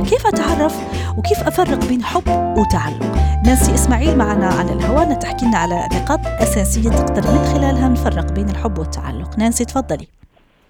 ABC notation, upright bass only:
X:1
M:3/4
L:1/8
Q:"Swing" 1/4=132
K:Dm
V:1 name="Upright bass" clef=bass
A,,, z E,,2 F,,2 | D,,2 E,,2 F,,2 | A,,2 D,,2 ^C,,2 | D,,2 C,,2 ^G,,,2 |
A,,,2 B,,,2 C,,2 | D,, D,,4- D,,- | D,,6 |]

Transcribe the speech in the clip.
كيف أتعرف وكيف أفرق بين حب وتعلق؟ نانسي إسماعيل معنا على الهواء تحكي لنا على نقاط أساسية تقدر من خلالها نفرق بين الحب والتعلق. نانسي تفضلي.